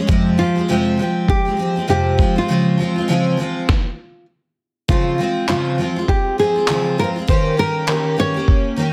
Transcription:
0.07 steel-string acoustic guitar F2 C3 F3 G#3 C4 G4, kick
0.38 steel-string acoustic guitar F3 G#3 C4 G4, nylon-string guitar F4
0.55 steel-string acoustic guitar F3 G#3 C4 G4
0.68 steel-string acoustic guitar F2 C3 F3 G#3 C4 G4
0.97 steel-string acoustic guitar F3 G#3 C4 G4
1.28 nylon-string guitar G4, kick
1.45 steel-string acoustic guitar F3 G#3 C4 G4
1.57 steel-string acoustic guitar F3 G#3 C4 G4
1.76 steel-string acoustic guitar F3 G#3 C4 G4
1.88 steel-string acoustic guitar F2 C3 F3 G#3 C4 G4, nylon-string guitar G4
2.18 steel-string acoustic guitar F3 G#3 C4 F4, kick
2.36 steel-string acoustic guitar G#3 C4 F4, nylon-string guitar F4
2.48 steel-string acoustic guitar C#3 F3 G#3 C4 F4
2.78 steel-string acoustic guitar F3 G#3 C4 F4
2.96 steel-string acoustic guitar G#3 C4 F4
3.08 steel-string acoustic guitar C#3 F3 G#3 C4 F4
3.37 steel-string acoustic guitar F3 G#3 C4 F4
3.69 kick, snare
4.88 steel-string acoustic guitar C#3 F3 G#3 C4 F4, nylon-string guitar F4, kick
5.18 steel-string acoustic guitar F3 G#3 C4 F4
5.48 steel-string acoustic guitar C#3 F3 G#3 C4 F4, nylon-string guitar F4, clap
5.78 steel-string acoustic guitar F3 G#3 C4 F4
5.96 steel-string acoustic guitar G#3 C4 F4
6.08 nylon-string guitar G4, kick
6.38 steel-string acoustic guitar F3 G#3 C4 F4, nylon-string guitar G#4
6.56 steel-string acoustic guitar G#3 C4 F4
6.68 steel-string acoustic guitar C#3 F3 G#3 C4 F4, clap
6.98 steel-string acoustic guitar F3 G#3 C4 F4, nylon-string guitar A#4
7.16 steel-string acoustic guitar G#3 C4 F4
7.28 steel-string acoustic guitar D#3 A#3 C#4 G4, nylon-string guitar C5, kick
7.57 steel-string acoustic guitar D#3 A#3 C#4 G4, nylon-string guitar A#4
7.87 steel-string acoustic guitar D#3 A#3 C#4 G4, clap
8.17 steel-string acoustic guitar D#3 A#3 C#4 G4, nylon-string guitar C#5
8.34 steel-string acoustic guitar A#3 C#4 G4
8.48 kick
8.76 steel-string acoustic guitar D#3 A#3 C#4 G4

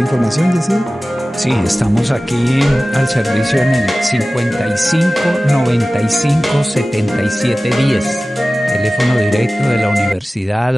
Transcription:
Already playing: synth drone C3 F3 G#3 D#4 F4, synth keys G#3 D#4 F4 G4 C5 G5, ney G#4
0.06 oud G#3, shaker
0.24 shaker
0.38 oud F4, shaker
0.55 shaker
0.70 oud A#3, shaker
0.86 darbuka tek, darbuka dum, shaker
1.02 oud F3, shaker
1.18 darbuka tek, shaker
1.34 oud G#3, shaker
1.50 oud A#3, darbuka tek, darbuka dum, shaker
1.63 synth keys G#3 D#4 F4 G4 C5, oud A#3, darbuka ka, shaker
1.84 shaker
1.95 analog synth bass A#1, synth keys A#3 C#4 F4 G#4 A#4, oud A#3, ney A#4, kick, open hi-hat, impact, shaker
2.16 shaker
2.29 analog synth bass A#1, oud C#4, ney A#4, shaker
2.47 open hi-hat, shaker
2.60 oud G#3, ney C5, snare, open hi-hat, shaker
2.79 shaker
2.93 oud F4, kick, shaker
3.10 analog synth bass A#1, open hi-hat, shaker
3.24 oud A#3, ney C#5, open hi-hat, shaker
3.43 shaker
3.54 oud F4, ney D#5, kick, shaker
3.74 analog synth bass F2, open hi-hat, shaker
3.87 oud G#3, ney F5, snare, open hi-hat, shaker
4.07 shaker
4.18 synth keys A#3 C#4 F4 G#4 C5, oud G#4, ney C#5, shaker
4.37 open hi-hat, shaker
4.50 analog synth bass A#1, synth keys A#3 C#4 F4 G#4 C5, oud A#3, ney B4, kick, open hi-hat, shaker
4.66 ney C5, shaker
4.84 analog synth bass A#1, oud C#4, shaker
5.01 open hi-hat, shaker
5.16 oud G#3, snare, open hi-hat, shaker
5.34 shaker
5.48 oud F4, ney A4, shaker
5.65 analog synth bass A#1, ney A#4, kick, open hi-hat, shaker
5.80 oud A#3, open hi-hat, shaker
5.98 shaker
6.12 oud F4, shaker
6.29 analog synth bass F2, open hi-hat, shaker
6.44 oud G#3, snare, open hi-hat, shaker
6.62 shaker
6.74 synth keys A#3 C#4 F4 G#4 C5, oud G#4, shaker
6.93 open hi-hat, shaker
7.05 analog synth bass F1, synth keys G#3 D#4 F4 G4, oud A#3, ney C5, kick, open hi-hat, shaker
7.09 synth keys D#5
7.26 shaker
7.40 analog synth bass F1, oud C4, ney D#5, shaker
7.44 ney C#5
7.57 open hi-hat, shaker
7.72 oud G#3, snare, open hi-hat, shaker
7.90 shaker
8.04 oud F4, kick, shaker
8.21 analog synth bass F1, open hi-hat, shaker
8.36 oud A#3, ney D#5, open hi-hat, shaker
8.54 shaker
8.68 oud F4, kick, shaker
8.85 analog synth bass C2, open hi-hat, shaker
8.99 oud G#3, snare, open hi-hat, shaker
9.18 shaker
9.31 synth keys G#3 D#4 F4 G4 C5, oud G#4, ney F5, shaker
9.49 open hi-hat, shaker
9.62 analog synth bass F1, synth keys G#3 D#4 F4 G5, oud A#3, kick, open hi-hat, shaker
9.66 synth keys C5
9.81 shaker
9.95 analog synth bass F1, oud C4, shaker

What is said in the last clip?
información, Yesid. Sí, estamos aquí al servicio en el 55 95 77 10, teléfono directo de la universidad